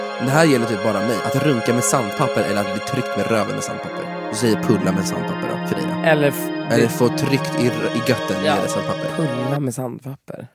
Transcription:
ambient pad
Already playing: G#3 G#4 A#4 C5 C#5 F5
3.49 F3
3.54 D#4
6.17 D#3
6.71 C#5
7.10 D#5
8.81 C#3
9.05 C#4 G#4
9.13 G#5

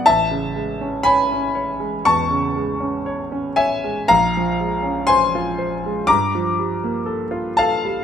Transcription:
grand piano
0.06 A1 E5 A5
0.31 C#3
0.56 G#3
0.81 C#4
1.03 C#5 G#5 B5
1.32 C#4
1.55 C#5
1.80 G#3
2.05 E2 A5 C#6
2.31 C#3
2.56 G#3
2.80 C#4
3.06 C#5
3.32 C#4
3.56 C#5 E5 G#5
3.84 G#3
4.08 A#1 F5 A#5
4.37 F3
4.60 G#3
4.83 C#4
5.07 C5 G#5 C6
5.35 F4
5.58 C5
5.86 G#3
6.07 G2 A#5 D6
6.35 F3
6.59 G3
6.84 A#3
7.06 A4
7.31 F4
7.57 A4 F5 A5
7.85 G3

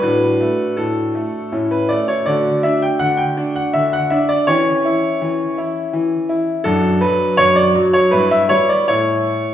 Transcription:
grand piano
0.02 A2 D4 F#4 B4
0.40 A3
0.77 A2 A4
1.15 A3
1.52 A2 C#4 E4
1.71 B4
1.89 A3 D5
2.08 C#5
2.26 D3 A3 F#4 D5
2.63 D4 E5
2.82 G5
2.99 D3 F#5
3.17 G5
3.37 D4
3.56 F#5
3.73 D3 E5
3.93 F#5
4.10 D4 E5
4.29 D5
4.47 E3 C#4 G4 C#5
4.85 E4
5.21 E3
5.58 E4
5.93 E3
6.29 E4
6.64 F#2 D4 F#4 A4
7.01 F#3 B4
7.37 F#2 C#5
7.56 D5
7.75 F#3
7.93 C#5
8.11 G2 B3 E4 B4
8.31 E5
8.49 G3 C#5
8.69 D5
8.88 A2 A3 E4 C#5

